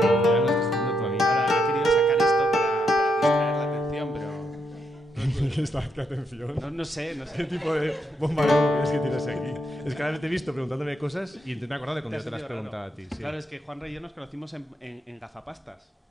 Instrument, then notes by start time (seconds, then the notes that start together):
koto
Already playing: A#2 A4
0.02 G3
0.10 A#4
0.24 A#3
0.48 D4
0.72 G4
1.20 G4
1.47 A4 A#4
1.85 A#4
2.20 G4
2.53 A4
2.88 G4
3.22 D3 D4
8.38 D3
8.42 A3
8.48 D4